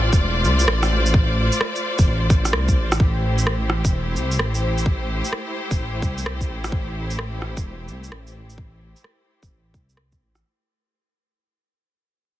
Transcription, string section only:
0, 0, Header, 1, 2, 480
1, 0, Start_track
1, 0, Key_signature, 0, "minor"
1, 0, Tempo, 465116
1, 1172, Time_signature, 4, 2, 24, 8
1, 12789, End_track
2, 0, Start_track
2, 0, Title_t, "String section"
2, 0, Program_c, 0, 48
2, 0, Note_on_c, 0, 57, 82
2, 0, Note_on_c, 0, 65, 78
2, 0, Note_on_c, 0, 72, 94
2, 0, Note_on_c, 0, 74, 91
2, 3053, Note_off_c, 0, 65, 0
2, 3053, Note_off_c, 0, 72, 0
2, 3054, Note_off_c, 0, 57, 0
2, 3054, Note_off_c, 0, 74, 0
2, 3097, Note_on_c, 0, 67, 73
2, 3100, Note_on_c, 0, 64, 72
2, 3104, Note_on_c, 0, 57, 79
2, 3106, Note_on_c, 0, 72, 88
2, 10733, Note_off_c, 0, 67, 0
2, 10735, Note_off_c, 0, 64, 0
2, 10737, Note_off_c, 0, 57, 0
2, 10738, Note_off_c, 0, 72, 0
2, 12789, End_track
0, 0, End_of_file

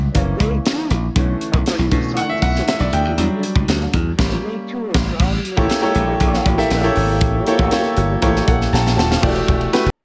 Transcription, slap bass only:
0, 0, Header, 1, 2, 480
1, 0, Start_track
1, 0, Tempo, 504626
1, 1104, Time_signature, 4, 2, 24, 8
1, 9419, End_track
2, 0, Start_track
2, 0, Title_t, "Slap bass"
2, 0, Program_c, 0, 36
2, 140, Note_on_c, 0, 30, 105
2, 311, Note_off_c, 0, 30, 0
2, 382, Note_on_c, 0, 37, 83
2, 552, Note_off_c, 0, 37, 0
2, 860, Note_on_c, 0, 34, 84
2, 1031, Note_off_c, 0, 34, 0
2, 1102, Note_on_c, 0, 35, 106
2, 1272, Note_off_c, 0, 35, 0
2, 1461, Note_on_c, 0, 35, 90
2, 1547, Note_off_c, 0, 35, 0
2, 1699, Note_on_c, 0, 35, 96
2, 1786, Note_off_c, 0, 35, 0
2, 1823, Note_on_c, 0, 47, 99
2, 2077, Note_off_c, 0, 47, 0
2, 2301, Note_on_c, 0, 35, 90
2, 2471, Note_off_c, 0, 35, 0
2, 2663, Note_on_c, 0, 35, 83
2, 2748, Note_off_c, 0, 35, 0
2, 2784, Note_on_c, 0, 38, 91
2, 2902, Note_off_c, 0, 38, 0
2, 2902, Note_on_c, 0, 39, 80
2, 2987, Note_off_c, 0, 39, 0
2, 3022, Note_on_c, 0, 40, 110
2, 3107, Note_off_c, 0, 40, 0
2, 3383, Note_on_c, 0, 37, 79
2, 3468, Note_off_c, 0, 37, 0
2, 3502, Note_on_c, 0, 38, 88
2, 3671, Note_off_c, 0, 38, 0
2, 3744, Note_on_c, 0, 40, 91
2, 3913, Note_off_c, 0, 40, 0
2, 3981, Note_on_c, 0, 33, 109
2, 4145, Note_off_c, 0, 33, 0
2, 4701, Note_on_c, 0, 33, 110
2, 4865, Note_off_c, 0, 33, 0
2, 4943, Note_on_c, 0, 33, 102
2, 5112, Note_off_c, 0, 33, 0
2, 5302, Note_on_c, 0, 33, 70
2, 5387, Note_off_c, 0, 33, 0
2, 5661, Note_on_c, 0, 34, 94
2, 5831, Note_off_c, 0, 34, 0
2, 5901, Note_on_c, 0, 34, 107
2, 6071, Note_off_c, 0, 34, 0
2, 6141, Note_on_c, 0, 33, 90
2, 6311, Note_off_c, 0, 33, 0
2, 6379, Note_on_c, 0, 34, 101
2, 6549, Note_off_c, 0, 34, 0
2, 6623, Note_on_c, 0, 32, 91
2, 6862, Note_off_c, 0, 32, 0
2, 6862, Note_on_c, 0, 33, 107
2, 7031, Note_off_c, 0, 33, 0
2, 7218, Note_on_c, 0, 33, 89
2, 7304, Note_off_c, 0, 33, 0
2, 7580, Note_on_c, 0, 31, 93
2, 7750, Note_off_c, 0, 31, 0
2, 7819, Note_on_c, 0, 33, 95
2, 7990, Note_off_c, 0, 33, 0
2, 8062, Note_on_c, 0, 34, 89
2, 8231, Note_off_c, 0, 34, 0
2, 8299, Note_on_c, 0, 34, 108
2, 8539, Note_off_c, 0, 34, 0
2, 8539, Note_on_c, 0, 27, 87
2, 8709, Note_off_c, 0, 27, 0
2, 8780, Note_on_c, 0, 28, 104
2, 8950, Note_off_c, 0, 28, 0
2, 9022, Note_on_c, 0, 28, 87
2, 9191, Note_off_c, 0, 28, 0
2, 9376, Note_on_c, 0, 30, 92
2, 9419, Note_off_c, 0, 30, 0
2, 9419, End_track
0, 0, End_of_file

